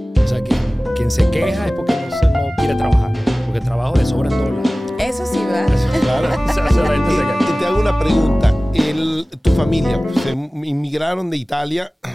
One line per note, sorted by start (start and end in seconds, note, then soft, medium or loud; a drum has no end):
0.00 1.15 G3 medium
0.00 1.15 A3 medium
0.00 1.15 D4 medium
0.00 1.15 E4 medium
0.15 0.45 E1 medium
0.15 0.77 C5 medium
0.15 kick medium
0.15 snare soft
0.15 closed hi-hat soft
0.15 shaker soft
0.50 0.80 E1 medium
0.50 snare loud
0.50 closed hi-hat medium
0.79 0.85 C5 medium
0.85 1.14 C#2 medium
0.85 1.21 B4 medium
0.85 shaker medium
1.19 1.65 D2 loud
1.19 2.19 F3 medium
1.19 2.19 C4 medium
1.19 2.19 E4 medium
1.19 1.43 C5 medium
1.19 kick loud
1.19 closed hi-hat loud
1.42 1.64 D5 medium
1.54 closed hi-hat medium
1.54 shaker medium
1.66 1.87 C5 medium
1.88 2.12 F5 loud
1.88 snare loud
1.88 closed hi-hat medium
2.12 2.35 E5 loud
2.23 2.52 E2 loud
2.23 kick loud
2.23 shaker medium
2.35 2.58 F5 loud
2.58 2.87 G1 loud
2.58 3.57 A3 medium
2.58 3.57 B3 medium
2.58 3.57 F4 medium
2.58 2.80 G5 loud
2.58 closed hi-hat medium
2.81 3.92 G5 loud
2.91 3.21 A1 medium
2.91 kick medium
2.91 shaker soft
3.14 snare soft
3.26 3.56 B1 medium
3.26 snare loud
3.26 closed hi-hat medium
3.61 3.90 B1 medium
3.61 shaker medium
3.94 4.41 C2 loud
3.94 4.92 G3 medium
3.94 4.93 B3 medium
3.94 4.93 C4 medium
3.94 4.93 D4 medium
3.94 4.94 E4 medium
3.94 kick loud
3.94 closed hi-hat loud
4.30 4.52 A3 medium
4.30 closed hi-hat medium
4.30 shaker medium
4.50 5.01 G3 medium
4.64 snare loud
4.64 closed hi-hat medium
4.99 5.28 D2 medium
4.99 5.89 B3 loud
4.99 shaker medium
5.32 6.30 G3 medium
5.32 6.31 D4 medium
5.32 6.31 E4 medium
5.32 6.31 B4 medium
5.32 closed hi-hat medium
5.67 5.97 B1 loud
5.67 kick medium
5.67 snare soft
5.67 shaker soft
5.87 6.38 C4 loud
6.02 6.31 B1 medium
6.02 snare loud
6.02 closed hi-hat medium
6.36 6.66 F#1 medium
6.36 8.11 D4 loud
6.36 shaker medium
6.69 7.17 G1 medium
6.69 7.68 G3 medium
6.69 7.68 A3 medium
6.69 7.69 A#3 medium
6.69 7.69 D4 medium
6.69 7.69 F4 medium
6.69 kick loud
6.69 closed hi-hat medium
7.05 shaker medium
7.40 snare loud
7.40 closed hi-hat medium
7.74 8.04 A1 medium
7.74 shaker medium
8.08 8.38 F#1 loud
8.08 9.06 F#3 medium
8.08 9.06 G#3 medium
8.08 9.07 A#3 medium
8.08 8.78 C#4 medium
8.08 9.07 C#4 medium
8.08 9.07 E4 medium
8.08 closed hi-hat medium
8.43 8.73 G#1 medium
8.43 kick medium
8.43 closed hi-hat soft
8.43 shaker soft
8.78 snare loud
8.78 closed hi-hat medium
9.12 shaker medium
9.45 9.93 F1 loud
9.45 10.34 F3 medium
9.45 10.34 G3 medium
9.45 10.34 A3 medium
9.45 10.34 C4 medium
9.45 10.34 E4 loud
9.45 kick loud
9.45 closed hi-hat loud
9.81 10.01 B3 medium
9.81 shaker medium
10.03 10.34 A3 medium
10.16 snare loud
10.16 closed hi-hat medium